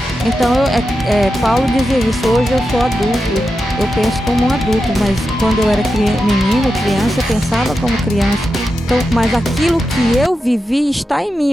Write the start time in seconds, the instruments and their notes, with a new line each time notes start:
Already playing: distorted electric guitar E3
0.00 picked electric bass E1, distorted electric guitar E2 B2 E3 G3 B3 E4
0.10 distorted electric guitar E2 B2, kick
0.20 picked electric bass E1, distorted electric guitar E2 B2, lead electric guitar F#5, kick, ride
0.25 distorted electric guitar E2 B2
0.32 distorted electric guitar E2 B2, lead electric guitar D#5, kick
0.36 distorted electric guitar B2
0.42 picked electric bass E1, distorted electric guitar E2 B2, lead electric guitar E5, kick, snare, ride
0.51 lead electric guitar F#5, kick
0.57 lead electric guitar E5
0.65 picked electric bass E1, distorted electric guitar E2 B2, lead electric guitar D#5, kick, ride
0.76 distorted electric guitar E2 B2, lead electric guitar F#5, kick
0.88 picked electric bass D#2, distorted electric guitar E2 B2 E3 G3 B3 E4, lead electric guitar G5, kick, ride
1.00 kick
1.12 picked electric bass E1, distorted electric guitar E2 B2, kick, ride
1.23 distorted electric guitar E2 B2, kick
1.33 picked electric bass B1, distorted electric guitar E2 B2, kick, snare, ride
1.46 distorted electric guitar E2 B2, kick
1.57 picked electric bass D#2, distorted electric guitar E2 B2, kick, ride
1.68 distorted electric guitar E2 B2, kick
1.77 picked electric bass E1, distorted electric guitar E2 B2 E3 G3 B3 E4, kick, ride
1.90 distorted electric guitar E2 B2, kick
2.01 picked electric bass E1, distorted electric guitar E2 B2, kick, ride
2.12 distorted electric guitar E2 B2, kick
2.23 picked electric bass B1, distorted electric guitar E2 B2, lead electric guitar B5, kick, snare, ride
2.35 lead electric guitar A5, kick
2.46 picked electric bass E1, distorted electric guitar E2 B2, lead electric guitar F#5, kick, ride
2.57 distorted electric guitar E2 B2, lead electric guitar A5, kick
2.68 picked electric bass E1, distorted electric guitar E2 B2 E3 G3 B3 E4, lead electric guitar G5, kick, ride
2.81 kick
2.92 picked electric bass G#1, distorted electric guitar E2 B2, kick, ride
3.02 distorted electric guitar E2 B2, lead electric guitar F#5, kick
3.13 picked electric bass A1, distorted electric guitar A2 E3 A3 E4, lead electric guitar E5, kick, snare, ride
3.25 distorted electric guitar A2 E3, lead electric guitar A4, kick
3.35 picked electric bass A1, distorted electric guitar A2 E3, lead electric guitar C5, kick, ride
3.48 distorted electric guitar A2 E3, lead electric guitar E5, kick
3.58 picked electric bass E1, distorted electric guitar E2 B2 E3 G3 B3 E4, lead electric guitar G5, kick, ride
3.70 distorted electric guitar E2 B2, kick
3.81 picked electric bass E1, distorted electric guitar E2 B2, kick, ride
3.93 distorted electric guitar E2 B2, kick
4.03 picked electric bass E1, distorted electric guitar E2 B2, kick, snare, ride
4.16 kick
4.27 picked electric bass E1, distorted electric guitar E2 B2, kick, ride
4.39 distorted electric guitar E2 B2, kick
4.49 picked electric bass D#2, distorted electric guitar E2 B2 E3 G3 B3 E4, kick, ride
4.61 kick
4.72 picked electric bass E1, distorted electric guitar E2 B2, kick, ride
4.84 distorted electric guitar E2 B2, kick
4.95 picked electric bass B1, distorted electric guitar E2 B2, kick, snare, ride
5.06 distorted electric guitar E2 B2, kick
5.17 picked electric bass D#2, distorted electric guitar E2 B2, kick, ride
5.29 distorted electric guitar E2 B2, lead electric guitar C6, kick
5.40 picked electric bass E1, distorted electric guitar E2 B2 E3 G3 B3 E4, lead electric guitar B5, kick, ride
5.51 distorted electric guitar E2 B2, lead electric guitar C6, kick
5.62 picked electric bass E1, distorted electric guitar E2 B2, lead electric guitar A5, kick, ride
5.74 distorted electric guitar E2 B2, lead electric guitar F#5, kick
5.85 picked electric bass B1, distorted electric guitar E2 B2, lead electric guitar G5, kick, snare, ride
5.94 lead electric guitar A5, kick
6.01 lead electric guitar G5
6.06 picked electric bass E1, distorted electric guitar E2 B2, lead electric guitar F#5, kick, ride
6.18 distorted electric guitar E2 B2, lead electric guitar B5, kick
6.28 picked electric bass C2, distorted electric guitar C3 G3 C4 G4, lead electric guitar C6, kick, ride
6.41 lead electric guitar B5, kick
6.51 picked electric bass A1, distorted electric guitar C3 G3, lead electric guitar A5, kick, ride
6.64 distorted electric guitar C3 G3, lead electric guitar F#5, kick
6.74 picked electric bass G1, distorted electric guitar G2 D3 G3 D4 G4 D5, lead electric guitar G5, kick, snare
6.87 distorted electric guitar G2 D3, snare
6.97 picked electric bass G1, distorted electric guitar G2 D3, snare
7.08 distorted electric guitar G2 D3, snare
7.19 picked electric bass E1, distorted electric guitar E2, kick, crash
7.30 picked electric bass E1, distorted electric guitar E2, kick
7.42 picked electric bass E1, distorted electric guitar E2, kick, ride
7.53 picked electric bass A1, distorted electric guitar A2, kick
7.65 picked electric bass E1, distorted electric guitar E2, snare, ride
7.75 picked electric bass E1, distorted electric guitar E2, kick
7.86 picked electric bass E1, distorted electric guitar E2, kick, ride
7.98 picked electric bass E1, distorted electric guitar E2, kick
8.10 ride
8.20 picked electric bass F1, distorted electric guitar F2, kick
8.32 ride
8.43 picked electric bass E1, distorted electric guitar E2, kick
8.54 picked electric bass A#1, distorted electric guitar A#2, snare, ride
8.65 picked electric bass E1, distorted electric guitar E2, kick
8.78 ride
8.88 picked electric bass E1, distorted electric guitar E2, kick
8.99 picked electric bass E1, distorted electric guitar E2, kick, ride
9.12 picked electric bass E1, distorted electric guitar E2, kick
9.23 picked electric bass F1, distorted electric guitar F2, kick, ride
9.34 picked electric bass E1, distorted electric guitar E2, kick
9.46 picked electric bass E1, distorted electric guitar E2, snare, ride
9.57 picked electric bass G1, distorted electric guitar G2, kick
9.68 picked electric bass E1, distorted electric guitar E2, kick, ride
9.79 picked electric bass E1, distorted electric guitar E2, kick
9.90 picked electric bass F1, distorted electric guitar F2, kick, ride
10.12 picked electric bass E1, distorted electric guitar E2, kick, ride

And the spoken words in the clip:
Então, eu- é- é, Paulo dizia isso. Hoje eu sou adulto. Eu penso como um adulto, mas quando eu era cri- menino, criança, eu pensava como criança. Então, mas aquilo que eu vivi está em mim.